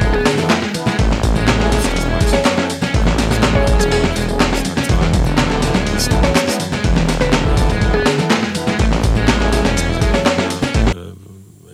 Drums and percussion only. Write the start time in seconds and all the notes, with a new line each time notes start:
0.01 kick, ride, tambourine
0.14 muted conga
0.26 snare, ride, tambourine
0.38 snare, tambourine, muted conga
0.50 snare, clap, ride, tambourine
0.62 snare
0.74 ride, tambourine, muted conga
0.86 snare, tambourine, high conga, low conga
0.99 kick, ride, tambourine, muted conga
1.11 snare, high conga
1.23 kick, ride, tambourine
1.35 tambourine, muted conga
1.48 snare, clap, ride, tambourine, low conga
1.60 snare, muted conga
1.72 snare, ride, tambourine, low conga
1.84 snare, tambourine, high conga
1.96 ride, tambourine, muted conga
2.21 kick, ride, tambourine, muted conga
2.33 snare, tambourine
2.45 snare, clap, ride, tambourine
2.57 snare, muted conga
2.70 ride, tambourine
2.81 snare, tambourine, muted conga, high conga, low conga
2.94 kick, ride, tambourine
3.06 snare, high conga
3.18 snare, ride, tambourine, muted conga
3.31 snare, tambourine
3.42 snare, clap, ride, tambourine, muted conga, low conga
3.55 kick
3.67 kick, ride, tambourine, low conga
3.79 ride, tambourine, muted conga, high conga
3.92 open hi-hat, tambourine
4.04 snare, muted conga
4.16 ride, tambourine
4.29 tambourine
4.40 snare, clap, ride, tambourine, muted conga
4.53 snare
4.65 ride, tambourine, muted conga
4.77 snare, tambourine, high conga, low conga
4.89 kick, ride, tambourine, muted conga
5.01 snare, high conga
5.13 kick, ride, tambourine, muted conga
5.26 tambourine
5.38 snare, clap, ride, tambourine, low conga
5.50 snare, muted conga
5.62 snare, ride, tambourine, low conga
5.74 snare, tambourine, muted conga, high conga
5.87 ride, tambourine
6.10 kick, ride, tambourine, muted conga
6.23 snare, tambourine
6.35 snare, clap, ride, tambourine, muted conga
6.48 snare
6.60 ride, tambourine
6.72 snare, tambourine, muted conga, high conga, low conga
6.84 kick, ride, tambourine
6.96 snare, muted conga, high conga
7.09 snare, ride, tambourine
7.21 snare, tambourine
7.33 snare, clap, ride, tambourine, muted conga, low conga
7.45 kick
7.57 kick, ride, tambourine, muted conga, low conga
7.69 ride, tambourine, high conga
7.81 kick, ride, tambourine
7.93 muted conga
8.06 snare, ride, tambourine
8.18 snare, tambourine, muted conga
8.30 snare, clap, ride, tambourine
8.43 snare
8.55 ride, tambourine, muted conga
8.67 snare, tambourine, high conga, low conga
8.79 kick, ride, tambourine, muted conga
8.91 snare, high conga
9.04 kick, ride, tambourine
9.15 tambourine, muted conga
9.28 snare, clap, ride, tambourine, low conga
9.40 snare, muted conga
9.53 snare, ride, tambourine, low conga
9.65 snare, tambourine, high conga
9.77 ride, tambourine, muted conga
10.01 kick, ride, tambourine, muted conga
10.14 snare, tambourine
10.26 snare, clap, ride, tambourine
10.38 snare, muted conga
10.50 ride, tambourine
10.62 snare, tambourine, muted conga, high conga, low conga
10.74 kick, ride, tambourine
10.87 snare, high conga